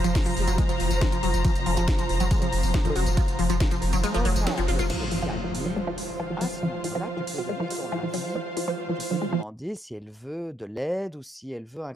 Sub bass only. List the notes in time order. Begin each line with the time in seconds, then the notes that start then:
0.04 F1
0.26 F1
0.37 F1
0.48 F1
0.69 F1
0.80 F1
0.91 F1
1.12 F1
1.23 F1
1.34 F1
1.56 F1
1.66 F1
1.77 F1
1.99 F1
2.09 F1
2.20 F1
2.42 F1
2.52 F1
2.63 F1
2.85 F1
2.96 F1
3.06 F1
3.28 F1
3.39 F1
3.50 F1
3.71 F1
3.82 F1
3.93 F1
4.14 F1
4.25 F1
4.36 F1
4.58 F1
4.68 F1
4.79 F1